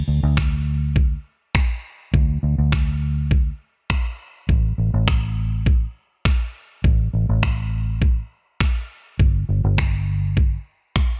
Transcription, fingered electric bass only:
0.08 D2
0.23 D2
2.14 D2
2.43 D2
2.58 D2
4.49 A1
4.78 A1
4.94 A1
6.84 A1
7.13 A1
7.29 A1
9.19 G1
9.49 G1
9.64 G1

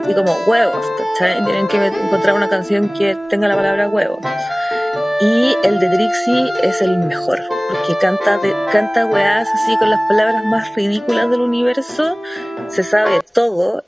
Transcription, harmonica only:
0.52 F5
0.75 C5
0.98 A4
1.22 F5
1.47 C5
1.68 D4 F4 A4
1.92 A4
4.25 C5 E5 G5
4.49 F5
4.96 D5
5.65 F5
7.50 C5
7.74 F4 A4 D5
8.20 G4 A4 C5
8.44 D5
8.67 C5 E5 G5
9.13 D5 F5 A5
9.36 A5
13.06 F4 A4 C#5

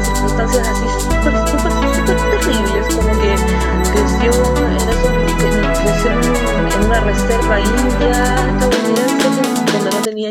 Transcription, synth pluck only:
1.11 E4
1.23 A3
1.34 A3
1.46 E4
1.58 A3
1.70 A3
1.82 C#4
1.94 A3
2.06 A3
2.30 A3
2.42 E4
2.53 A3
2.65 A3
2.77 A3
2.89 E4
3.01 F#3
3.13 F#3
3.37 F#3
3.49 F#3
3.61 E4
3.73 F#3
3.85 F#3
3.96 C#4
4.08 F#3
4.20 B3
4.32 F#3
4.44 F#3
4.56 D4
4.68 F#3
4.80 F#3
4.91 E4
5.04 E3
5.15 E3
5.27 E4
5.39 E3
5.51 E3
5.63 C#4
5.75 E3
5.87 E3
6.11 E3
6.23 E4
6.34 E3
6.46 E3
6.58 E3
6.70 E4
6.82 G3
6.94 G3
7.18 G3
7.30 G3
7.42 E4
7.53 G3
7.65 G3
7.77 C#4
7.89 G3
8.01 D4
8.13 G3
8.25 G3
8.37 F#4
8.49 G3
8.61 G3
8.72 E4
8.84 A3
8.96 A3
9.08 E4
9.20 A3
9.32 A3
9.44 C#4
9.56 A3
9.68 A3
9.91 A3

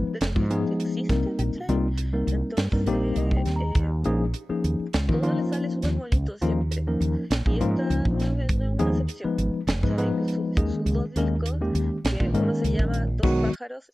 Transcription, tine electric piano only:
Already playing: F3 G#3 B3 D#4 B4
0.35 F3 G#3 B3 D#4 F4
0.50 F3 G#3 B3 D#4 G#4
1.09 G3 A#3 C4 D#4 A#4
1.69 G3 A#3 C4 D#4 F4
1.98 D#4 F4
2.13 G3 A#3 C4 D#4 A#4
2.73 G3 A#3 C4 D#4 A#4
2.87 G3 A#3 C4 D#4 G4 C5
3.17 D#5
3.37 G5
3.56 A#5
4.05 F3 A#3 C#4 D#4 G#4
4.36 D#4 G4
4.49 F3 A#3 C#4 D#4 G#4
5.09 F3 A#3 C#4 D#4 F4
5.23 F3 A#3 C#4 D#4 F4
6.42 F3 A#3 C#4 D#4 F4
6.72 D#4 G#4
6.87 F3 A#3 C#4 D#4 A#4
7.46 F3 A#3 C#4 D#4 G#4
7.60 F3 A#3 C#4 D#4 F4
8.79 F3 G#3 B3 D#4 G#4
9.09 D#4 G#4
9.24 F3 G#3 B3 D#4 B4
9.83 F3 G#3 B3 D#4 B4
9.98 F3 G#3 B3 D#4 B4
10.57 D#3 G#3 A#3 C#4 G#4
11.17 D#3 G#3 A#3 C#4 A#4
11.46 C#4 G#4
11.61 D#3 G#3 A#3 C#4 G4
12.20 D#3 G#3 A#3 C#4 F4
12.34 D#3 G#3 A#3 C#4 A#4
13.23 D#3 F#3 G#3 B3 F#4

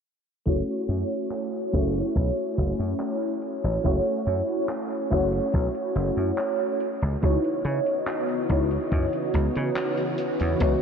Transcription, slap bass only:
0.47 F#1
0.89 F#2
1.74 F#1
2.16 B1
2.58 F#1
2.79 F#2
3.64 A1
3.85 F#1
4.27 F#2
5.12 F#1
5.54 B1
5.95 F#1
6.17 F#2
7.02 C#2
7.23 C#2
7.65 C#3
8.50 C#2
8.92 F#2
9.34 C#2
9.56 C#3
10.41 E2
10.61 C#2

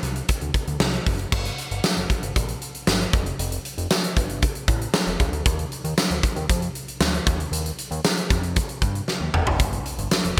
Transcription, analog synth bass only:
0.03 C2
0.42 D2
0.68 D2
0.80 C2
1.07 F#1
1.32 G1
1.71 G1
1.97 F1
2.23 G1
2.36 A#1
2.88 G1
3.13 F1
3.39 F1
3.78 F1
4.17 G1
4.68 A1
5.07 F1
5.20 C#2
5.32 D2
5.46 D#2
5.84 D#2
6.11 D2
6.36 D#2
6.49 F2
7.00 D2
7.26 D#2
7.52 D#2
7.91 D#2
8.30 F2
8.82 G2
9.20 D#2
9.34 F1
9.47 F#1
9.60 G1
9.98 G1
10.24 F1

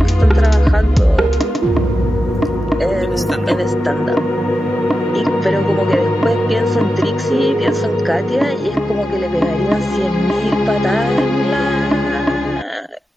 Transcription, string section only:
Already playing: G#3 B3 F4
1.62 G#2 D#3 F#3 B3 A#4
8.62 C#2 C#3 F3 G#3 G#4

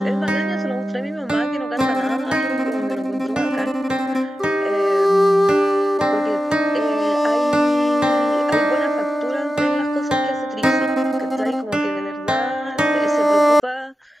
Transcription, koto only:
Already playing: C4 D4
0.28 D#4
1.29 D4
1.80 C4
2.31 D#4
3.36 D4
3.90 C4
4.43 D#4
5.49 D4
6.01 C4
6.51 D#4
7.53 D4
8.02 C4
8.52 D#4
9.57 D4
10.11 C4
10.63 D#4
11.72 D4
12.28 C4
12.78 D#4

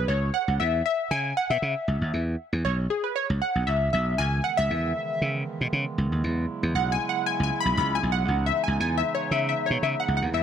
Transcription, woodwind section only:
4.19 C#3 D#3 E3 G#3 B3
6.25 C#3 F#3 E4
8.29 C#3 E3 B3 D#4
10.35 F#3 E4

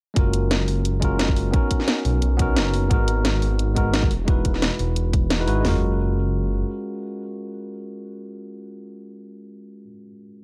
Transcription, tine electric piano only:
0.14 G#3 C#4 F4 F#4
0.19 A#4
1.00 G#3 C#4 F4 F#4
1.05 A#4
1.51 B3 C#4 D#4 F#4
1.56 A#4
2.37 B3 C#4 D#4 F#4
2.42 A#4
2.88 G#3 B3 D#4 F#4
2.93 A#4
3.75 G#3 B3 D#4 F#4 A#4
4.25 G#3 D#4 E4 F#4
4.30 B4
5.38 G#3 D#4 E4 F#4 B4
5.46 G#3 D#4 E4 F#4 B4
5.61 G#3 C#4 F4
5.67 F#4 A#4

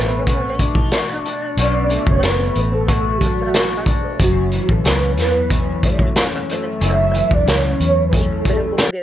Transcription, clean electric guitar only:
Already playing: B2 A3 D4 F#4
0.28 F#4
0.60 D4
0.93 F#4
1.26 D4
1.59 B2 F#4
1.90 A3
2.24 F#4
2.56 A3
2.88 F#4
3.21 D4
3.54 F#4
3.87 D4
4.20 F#2 C#4
4.52 E3
4.84 C#4
5.18 E3
5.50 C#4
5.83 A3
6.16 C#4
6.49 A3
6.80 F#2 C#4
7.14 E3
7.46 C#4
7.79 E3
8.11 C#4
8.44 A3
8.77 C#4

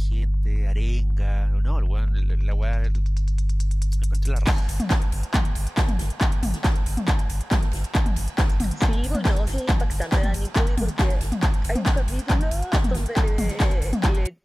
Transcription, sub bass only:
Already playing: G1
4.58 G1
4.69 G1
5.02 G1
5.12 G1
5.45 G1
5.56 G1
5.89 G1
5.99 G1
6.32 G1
6.43 G1
6.75 G1
6.86 G1
7.19 G1
7.30 G1
7.62 G1
7.73 G1
8.06 G1
8.17 G1
8.49 G1
8.60 G1
8.93 G1
9.04 G1
9.36 G1
9.47 G1
9.80 G1
9.91 G1
10.23 G1
10.34 G1
10.67 G1
10.77 G1
11.10 G1
11.21 G1
11.54 G1
11.64 G1
11.97 G1
12.08 G1
12.41 G1
12.51 G1
12.84 G1
12.95 G1
13.28 G1
13.38 G1
13.71 G1
13.82 G1
14.15 G1

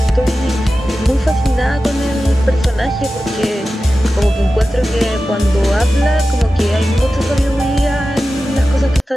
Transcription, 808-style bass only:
Already playing: C2
1.06 C2
2.26 C2
3.84 C2
4.23 B1
5.42 B1
5.81 C2
6.42 E2
7.38 C2
8.57 C2
8.96 C2

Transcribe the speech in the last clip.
estoy muy fascinada con el personaje porque como que encuentro que cuando habla como que hay mucha sabiduría en las cosas que está